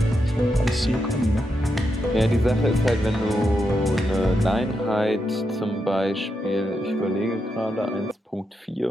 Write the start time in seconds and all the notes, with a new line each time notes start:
Already playing: B2 B3 D4 A4 C#5
0.00 A1, shaker
0.11 A2 B3, kick, shaker
0.27 A3, shaker
0.39 B4
0.53 A1 B4, shaker
0.66 G3 F#4, finger snap, kick, shaker
0.81 A1 A3, shaker
0.94 D4, darbuka tek
1.09 B3, darbuka dum, shaker
1.22 kick, shaker
1.37 darbuka tek, shaker
1.49 D2
1.63 darbuka tek, darbuka dum, shaker
1.77 G1 B3, finger snap, kick, shaker
1.94 shaker
2.03 B4, darbuka ka
2.18 A1, darbuka tek, shaker
2.31 F#4, kick, shaker
2.46 A3, darbuka ka, shaker
2.59 D4
2.74 A1 B3, shaker
2.87 finger snap, kick, shaker
3.01 A1, shaker
3.14 darbuka tek
3.29 darbuka dum, shaker
3.41 B3, kick, shaker
3.59 shaker
3.69 D2 B4, darbuka ka, darbuka dum
3.86 shaker
3.97 F#4, finger snap, kick, shaker
4.12 A3, darbuka ka, shaker
4.24 A1 D4, darbuka ka, darbuka tek
4.39 B3, darbuka tek, darbuka dum, shaker
4.52 B2 B3 D4
4.79 B4
5.05 E4 F#4
5.10 C#5
5.22 A3
5.35 D4
5.49 B3
5.64 F#4
6.17 B3
6.45 B4
6.72 F#4
6.86 A3
6.99 D4
7.14 B3
7.82 B3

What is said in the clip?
schon ans Ziel kommen, ne? Ja, die Sache ist halt, wenn du eine Leinheit zum Beispiel, ich überlege gerade, 1.4